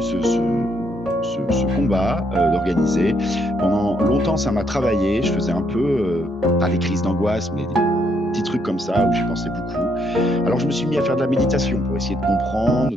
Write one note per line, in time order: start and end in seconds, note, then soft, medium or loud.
0.00 0.22 A#1 soft
0.00 1.06 C#5 medium
0.23 1.45 A#3 soft
0.23 1.45 F4 soft
0.23 1.06 A#4 medium
1.06 1.49 C#5 medium
1.49 2.74 C2 soft
1.49 2.36 C5 medium
2.35 3.59 F5 medium
2.76 3.96 G3 soft
2.76 3.96 A#3 soft
2.76 3.97 D#4 soft
3.59 4.00 D#5 medium
3.99 5.19 C#2 soft
3.99 4.80 C#5 medium
4.82 5.23 C#5 medium
5.23 6.39 F3 soft
5.23 6.40 G#3 soft
5.23 6.40 F4 soft
6.43 7.70 F2 soft
6.43 7.73 C5 medium
7.75 8.93 F3 soft
7.75 8.93 G#3 soft
7.75 8.94 F4 soft
7.75 8.97 G#5 medium
8.95 10.12 A#1 soft
8.95 9.75 F5 medium
9.74 10.15 D#5 medium
10.15 11.34 F3 soft
10.15 11.35 A#3 soft
10.15 11.35 C#4 soft
10.15 10.96 A#4 medium
10.97 11.38 C#5 medium
11.36 12.63 C2 soft
11.36 12.22 C5 medium
12.23 12.66 F5 medium
12.67 12.89 D#3 soft
12.67 12.89 A#3 soft
12.67 12.89 C4 soft
12.67 12.89 D#5 soft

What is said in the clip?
ce, combat euh, d'organiser, pendant longtemps, ça m'a travaillé. Je faisais un peu, pas des crises d'angoisse, mais des petits trucs comme ça où j'y pensais beaucoup. Alors je me suis mis à faire de la méditation pour essayer de comprendre,